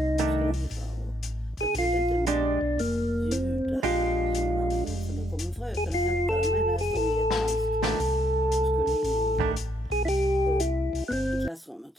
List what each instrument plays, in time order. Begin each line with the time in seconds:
Already playing: tonewheel organ C2 D#4
0.18 hollow-body jazz guitar D#3 A3 D4, closed hi-hat
0.54 open hi-hat
0.70 tonewheel organ A1, open hi-hat
1.23 closed hi-hat
1.57 tonewheel organ A1 G#4, open hi-hat
1.74 tonewheel organ A#1, open hi-hat
1.78 tonewheel organ F4
2.27 hollow-body jazz guitar G#3 D4 G4, tonewheel organ D4, closed hi-hat
2.61 tonewheel organ B1
2.78 tonewheel organ F1 A#3, open hi-hat
3.31 tonewheel organ C4, closed hi-hat
3.65 tonewheel organ F1
3.82 tonewheel organ A#1 F4, hollow-body jazz guitar G#3 D4 G4, open hi-hat
4.35 closed hi-hat
4.70 open hi-hat
4.87 tonewheel organ F1, open hi-hat
5.39 closed hi-hat
5.56 tonewheel organ G1
5.74 tonewheel organ E1 G#4, open hi-hat
5.91 tonewheel organ F1 F4, open hi-hat
6.29 tonewheel organ A4
6.43 closed hi-hat
6.78 tonewheel organ G#4, open hi-hat
6.95 tonewheel organ A1 A4, open hi-hat
7.31 snare
7.48 closed hi-hat
7.83 hollow-body jazz guitar D#3 A3 D4, snare, open hi-hat
7.99 tonewheel organ C2, open hi-hat
8.52 closed hi-hat
8.86 tonewheel organ C2, open hi-hat
9.03 tonewheel organ A1, open hi-hat
9.39 hollow-body jazz guitar D#3 A3 D4, kick
9.56 closed hi-hat
9.90 tonewheel organ B1 G#4, open hi-hat
10.05 tonewheel organ C2 E4 G4, open hi-hat
10.60 tonewheel organ E4, closed hi-hat
10.93 tonewheel organ C2, open hi-hat
11.08 tonewheel organ G1 B3, open hi-hat
11.13 tonewheel organ C4